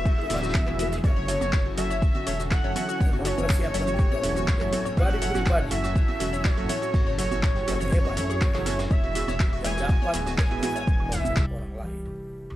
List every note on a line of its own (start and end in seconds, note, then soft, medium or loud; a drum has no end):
0.00 0.13 E1 loud
0.00 0.27 E3 medium
0.00 1.00 G#3 medium
0.00 0.27 B3 medium
0.00 1.00 B3 medium
0.00 0.27 E4 medium
0.00 1.00 E4 medium
0.00 0.27 G#4 medium
0.00 0.27 E5 loud
0.00 0.94 E5 loud
0.05 0.18 F#4 loud
0.05 kick loud
0.05 ride medium
0.05 cabasa soft
0.18 0.26 G#4 medium
0.18 ride soft
0.30 0.62 D1 medium
0.30 0.64 E3 medium
0.30 0.64 B3 medium
0.30 0.64 E4 medium
0.30 0.41 F#4 medium
0.30 0.64 G#4 medium
0.30 0.64 D5 medium
0.30 snare medium
0.30 open hi-hat loud
0.30 ride medium
0.30 cabasa medium
0.36 snare loud
0.36 ride medium
0.43 0.54 F#4 loud
0.43 snare medium
0.43 ride medium
0.43 cabasa soft
0.49 snare medium
0.49 ride medium
0.54 0.63 G#4 medium
0.54 kick loud
0.54 snare medium
0.54 clap loud
0.54 open hi-hat medium
0.54 cabasa soft
0.67 0.99 E1 loud
0.67 0.77 E3 loud
0.67 0.77 B3 medium
0.67 0.77 E4 medium
0.67 0.78 F#4 medium
0.67 0.77 G#4 medium
0.67 0.77 E5 loud
0.67 clap soft
0.79 0.90 B3 medium
0.79 0.90 E4 medium
0.79 0.91 F#4 loud
0.79 0.90 G#4 medium
0.79 0.90 E5 medium
0.79 open hi-hat loud
0.79 ride medium
0.79 cabasa medium
0.92 0.99 G#4 medium
0.92 snare medium
0.92 cabasa soft
1.04 1.36 F#1 loud
1.04 8.87 F#3 medium
1.04 8.87 C#4 medium
1.04 11.47 E4 medium
1.04 1.16 F#4 loud
1.04 8.87 A4 medium
1.04 1.68 C#5 loud
1.04 8.87 G#5 medium
1.04 kick loud
1.04 ride medium
1.04 cabasa soft
1.04 high woodblock soft
1.16 1.28 C#5 loud
1.16 ride soft
1.28 1.40 F#3 medium
1.28 1.40 C#4 medium
1.28 1.40 F#4 medium
1.28 1.40 A4 medium
1.28 1.40 E5 medium
1.28 snare medium
1.28 open hi-hat loud
1.28 ride medium
1.28 cabasa medium
1.41 1.73 F#1 medium
1.41 1.52 F#4 loud
1.41 snare medium
1.41 high conga medium
1.41 cabasa soft
1.41 high woodblock medium
1.53 1.65 C#5 loud
1.53 kick loud
1.53 snare loud
1.53 clap loud
1.53 ride loud
1.53 cabasa soft
1.66 1.76 F#4 medium
1.77 2.10 F#1 loud
1.77 2.24 F#3 medium
1.77 2.24 C#4 medium
1.77 2.24 F#4 medium
1.77 1.90 F#4 loud
1.77 2.24 A4 medium
1.77 2.24 E5 loud
1.77 2.42 E5 loud
1.77 open hi-hat loud
1.77 ride medium
1.77 cabasa medium
1.90 2.02 C#5 loud
1.90 snare medium
1.90 cabasa soft
1.90 high woodblock soft
2.02 2.14 F#4 medium
2.02 kick loud
2.02 ride medium
2.02 cabasa soft
2.15 2.26 F#4 loud
2.15 high conga medium
2.27 2.59 E1 medium
2.27 2.38 F#3 medium
2.27 2.38 C#4 medium
2.27 2.38 F#4 medium
2.27 2.38 A4 medium
2.27 2.39 C#5 loud
2.27 2.38 E5 medium
2.27 open hi-hat loud
2.27 ride medium
2.27 cabasa medium
2.27 high woodblock medium
2.39 2.50 F#4 medium
2.39 snare medium
2.39 cabasa soft
2.51 2.63 F#4 loud
2.51 3.16 F#5 loud
2.51 kick loud
2.51 snare loud
2.51 clap loud
2.51 ride medium
2.51 cabasa soft
2.64 2.73 F#1 medium
2.64 2.73 F#3 loud
2.64 2.73 C#4 medium
2.64 2.73 F#4 medium
2.64 2.73 A4 medium
2.64 2.75 C#5 loud
2.64 2.73 E5 loud
2.76 2.87 F#3 medium
2.76 2.87 C#4 medium
2.76 2.87 F#4 medium
2.76 2.87 A4 medium
2.76 2.87 E5 loud
2.76 open hi-hat loud
2.76 ride medium
2.76 high conga loud
2.76 low conga medium
2.76 cabasa medium
2.76 high woodblock soft
2.89 3.00 F#4 loud
2.89 cabasa soft
3.00 3.33 F#1 loud
3.00 3.13 C#5 loud
3.00 kick loud
3.00 ride medium
3.00 cabasa soft
3.13 3.24 F#4 medium
3.13 high woodblock medium
3.25 3.36 F#3 medium
3.25 3.36 C#4 medium
3.25 3.37 F#4 loud
3.25 3.36 F#4 medium
3.25 3.36 A4 medium
3.25 4.88 C#5 loud
3.25 3.36 E5 medium
3.25 snare soft
3.25 open hi-hat loud
3.25 ride medium
3.25 cabasa medium
3.38 3.70 F#1 loud
3.38 3.49 C#5 loud
3.38 high conga medium
3.38 cabasa soft
3.49 3.61 F#4 medium
3.49 kick loud
3.49 snare loud
3.49 clap loud
3.49 ride medium
3.49 cabasa soft
3.62 3.74 F#4 loud
3.62 snare medium
3.62 high woodblock soft
3.74 4.07 F#1 loud
3.74 4.21 F#3 medium
3.74 4.21 C#4 medium
3.74 4.21 F#4 medium
3.74 4.21 A4 medium
3.74 3.86 C#5 loud
3.74 4.21 E5 medium
3.74 snare soft
3.74 open hi-hat loud
3.74 ride medium
3.74 cabasa medium
3.87 3.97 F#4 medium
3.87 ride soft
3.87 low conga medium
3.87 cabasa soft
3.99 4.11 F#4 loud
3.99 kick loud
3.99 ride medium
3.99 cabasa soft
3.99 high woodblock medium
4.12 4.23 C#5 loud
4.12 ride soft
4.12 high conga medium
4.23 4.56 E1 medium
4.23 4.35 F#3 medium
4.23 4.35 C#4 medium
4.23 4.35 F#4 medium
4.23 4.35 A4 medium
4.23 4.35 E5 medium
4.23 open hi-hat loud
4.23 ride medium
4.23 cabasa medium
4.36 4.47 F#4 loud
4.36 cabasa soft
4.48 4.60 C#5 loud
4.48 kick loud
4.48 snare loud
4.48 clap loud
4.48 ride medium
4.48 cabasa soft
4.48 high woodblock soft
4.61 4.70 F#1 loud
4.61 4.70 F#3 medium
4.61 4.70 C#4 medium
4.61 4.70 F#4 medium
4.61 4.71 F#4 medium
4.61 4.70 A4 medium
4.61 4.70 E5 loud
4.61 clap soft
4.61 low conga medium
4.73 4.84 F#3 medium
4.73 4.84 C#4 medium
4.73 4.85 F#4 loud
4.73 4.84 F#4 medium
4.73 4.84 A4 medium
4.73 4.84 E5 loud
4.73 open hi-hat loud
4.73 ride medium
4.73 high conga loud
4.73 cabasa medium
4.85 4.97 C#5 loud
4.85 cabasa soft
4.85 high woodblock medium
4.97 5.30 F#1 loud
4.97 5.09 F#4 medium
4.97 5.62 F#5 loud
4.97 kick loud
4.97 ride medium
4.97 cabasa soft
5.10 5.21 F#4 loud
5.10 ride soft
5.22 5.33 F#3 medium
5.22 5.33 C#4 medium
5.22 5.33 F#4 medium
5.22 5.33 A4 medium
5.22 5.34 C#5 loud
5.22 5.33 E5 medium
5.22 snare soft
5.22 open hi-hat loud
5.22 ride medium
5.22 cabasa medium
5.34 5.66 F#1 loud
5.34 5.45 F#4 medium
5.34 snare medium
5.34 high conga medium
5.34 cabasa soft
5.34 high woodblock soft
5.46 5.58 F#4 loud
5.46 kick loud
5.46 snare loud
5.46 clap loud
5.46 ride medium
5.46 cabasa soft
5.59 5.70 C#5 loud
5.71 6.03 F#1 loud
5.71 6.17 F#3 medium
5.71 6.17 C#4 medium
5.71 5.82 F#4 medium
5.71 6.17 F#4 medium
5.71 6.17 A4 medium
5.71 6.45 E5 loud
5.71 6.17 E5 medium
5.71 6.46 E5 loud
5.71 open hi-hat loud
5.71 ride medium
5.71 cabasa medium
5.71 high woodblock medium
5.84 5.95 F#4 loud
5.84 snare medium
5.84 cabasa soft
5.95 6.08 C#5 loud
5.95 kick loud
5.95 ride medium
5.95 cabasa soft
6.08 6.19 F#4 medium
6.08 high conga medium
6.20 6.53 E1 medium
6.20 6.31 F#3 medium
6.20 6.31 C#4 medium
6.20 6.32 F#4 loud
6.20 6.31 F#4 medium
6.20 6.31 A4 medium
6.20 6.31 E5 medium
6.20 open hi-hat loud
6.20 ride medium
6.20 cabasa medium
6.20 high woodblock soft
6.32 6.44 C#5 loud
6.32 snare soft
6.32 cabasa soft
6.44 6.56 F#4 medium
6.44 7.09 C#5 loud
6.44 kick loud
6.44 snare loud
6.44 clap loud
6.44 ride loud
6.44 cabasa soft
6.57 6.66 F#1 loud
6.57 6.67 F#3 loud
6.57 6.67 C#4 medium
6.57 6.69 F#4 loud
6.57 6.66 F#4 medium
6.57 6.67 A4 medium
6.57 6.67 E5 loud
6.57 high woodblock medium
6.69 6.81 F#3 medium
6.69 6.81 C#4 medium
6.69 6.81 F#4 medium
6.69 6.81 A4 medium
6.69 6.81 C#5 loud
6.69 6.81 E5 loud
6.69 open hi-hat loud
6.69 ride medium
6.69 high conga medium
6.69 low conga medium
6.69 cabasa medium
6.82 6.92 F#4 medium
6.82 cabasa soft
6.94 7.26 F#1 loud
6.94 7.06 F#4 loud
6.94 kick loud
6.94 ride loud
6.94 cabasa soft
7.06 7.18 C#5 loud
7.06 high woodblock soft
7.18 7.30 F#3 medium
7.18 7.30 C#4 medium
7.18 7.30 F#4 medium
7.18 7.30 A4 medium
7.18 8.81 C#5 loud
7.18 7.30 E5 medium
7.18 snare soft
7.18 open hi-hat loud
7.18 ride medium
7.18 cabasa medium
7.31 7.63 F#1 medium
7.31 7.42 F#4 loud
7.31 high conga medium
7.31 cabasa soft
7.43 7.55 C#5 loud
7.43 kick loud
7.43 snare loud
7.43 clap loud
7.43 ride medium
7.43 cabasa soft
7.43 high woodblock medium
7.56 7.66 F#4 medium
7.56 snare soft
7.68 8.18 F#1 loud
7.68 8.14 F#3 medium
7.68 8.14 C#4 medium
7.68 7.80 F#4 loud
7.68 8.14 F#4 medium
7.68 8.14 A4 medium
7.68 8.14 E5 loud
7.68 snare soft
7.68 open hi-hat loud
7.68 ride medium
7.68 cabasa medium
7.80 7.92 C#5 loud
7.80 ride soft
7.80 low conga medium
7.80 cabasa soft
7.92 8.04 F#4 medium
7.92 kick loud
7.92 open hi-hat medium
7.92 cabasa soft
7.92 high woodblock soft
8.05 8.16 F#4 loud
8.05 high conga medium
8.17 8.49 F#2 medium
8.17 8.28 F#3 medium
8.17 8.28 C#4 medium
8.17 8.28 F#4 medium
8.17 8.28 A4 medium
8.17 8.22 C#5 loud
8.17 8.28 E5 medium
8.17 open hi-hat loud
8.17 ride medium
8.17 cabasa medium
8.30 8.37 G#4 loud
8.30 cabasa soft
8.30 high woodblock medium
8.41 8.46 F#4 medium
8.41 kick loud
8.41 snare loud
8.41 clap loud
8.41 ride medium
8.41 cabasa soft
8.54 8.86 F#1 loud
8.54 8.63 F#3 loud
8.54 8.63 C#4 medium
8.54 8.63 F#4 medium
8.54 8.62 G#4 loud
8.54 8.63 A4 medium
8.54 8.63 E5 loud
8.54 snare loud
8.54 clap soft
8.54 ride medium
8.54 low conga medium
8.66 8.77 C#4 medium
8.66 8.77 F#4 medium
8.66 8.71 F#4 loud
8.66 8.77 A4 medium
8.66 8.77 E5 loud
8.66 snare loud
8.66 open hi-hat loud
8.66 ride medium
8.66 high conga medium
8.66 cabasa medium
8.79 8.86 F#4 medium
8.79 snare loud
8.79 ride medium
8.79 cabasa soft
8.79 high woodblock soft
8.91 9.23 E1 loud
8.91 11.47 G#3 medium
8.91 11.47 B3 medium
8.91 9.03 C#5 loud
8.91 9.55 E5 loud
8.91 kick loud
8.91 ride medium
8.91 cabasa soft
8.91 high woodblock soft
9.03 9.14 F#4 medium
9.03 ride soft
9.15 9.27 E3 medium
9.15 9.27 B3 medium
9.15 9.27 E4 medium
9.15 9.27 F#4 loud
9.15 9.27 G#4 medium
9.15 9.27 E5 medium
9.15 snare medium
9.15 open hi-hat loud
9.15 ride medium
9.15 cabasa medium
9.28 9.60 E1 medium
9.28 9.39 C#5 loud
9.28 snare medium
9.28 high conga medium
9.28 cabasa soft
9.28 high woodblock medium
9.40 9.52 F#4 medium
9.40 kick loud
9.40 snare loud
9.40 clap loud
9.40 ride medium
9.40 cabasa soft
9.53 9.64 F#4 loud
9.64 9.97 E1 loud
9.64 10.11 E3 medium
9.64 10.11 B3 medium
9.64 10.11 E4 medium
9.64 10.11 G#4 medium
9.64 9.77 C#5 loud
9.64 10.11 E5 medium
9.64 10.29 G#5 loud
9.64 open hi-hat loud
9.64 ride medium
9.64 cabasa medium
9.77 9.88 F#4 medium
9.77 snare medium
9.77 cabasa soft
9.77 high woodblock soft
9.89 10.01 F#4 loud
9.89 kick loud
9.89 ride medium
9.89 cabasa soft
10.02 10.13 C#5 loud
10.02 high conga medium
10.13 10.46 D1 medium
10.13 10.25 E3 medium
10.13 10.25 B3 medium
10.13 10.25 E4 medium
10.13 10.25 F#4 medium
10.13 10.25 G#4 medium
10.13 10.25 E5 medium
10.13 open hi-hat loud
10.13 ride medium
10.13 cabasa medium
10.13 high woodblock medium
10.26 10.38 F#4 loud
10.26 snare medium
10.26 cabasa soft
10.38 10.50 C#5 loud
10.38 11.12 G#5 loud
10.38 11.13 G#5 loud
10.38 kick loud
10.38 snare loud
10.38 clap loud
10.38 ride loud
10.38 cabasa soft
10.51 10.60 E1 loud
10.51 10.60 E3 loud
10.51 10.60 B3 medium
10.51 10.60 E4 medium
10.51 10.62 F#4 medium
10.51 10.60 G#4 medium
10.51 10.60 E5 loud
10.62 10.74 E3 loud
10.62 10.74 B3 medium
10.62 10.74 E4 medium
10.62 10.75 F#4 loud
10.62 10.74 G#4 medium
10.62 10.74 E5 loud
10.62 open hi-hat loud
10.62 ride medium
10.62 high conga loud
10.62 low conga medium
10.62 cabasa medium
10.62 high woodblock soft
10.76 10.87 C#5 loud
10.76 cabasa soft
10.87 11.20 E1 loud
10.87 kick loud
10.87 ride loud
10.87 cabasa soft
11.00 high woodblock medium
11.12 11.47 E5 loud
11.12 snare soft
11.12 open hi-hat loud
11.12 ride medium
11.12 cabasa medium
11.25 11.47 E1 loud
11.25 high conga medium
11.25 cabasa soft
11.36 kick loud
11.36 snare loud
11.36 clap loud
11.36 ride medium
11.36 cabasa soft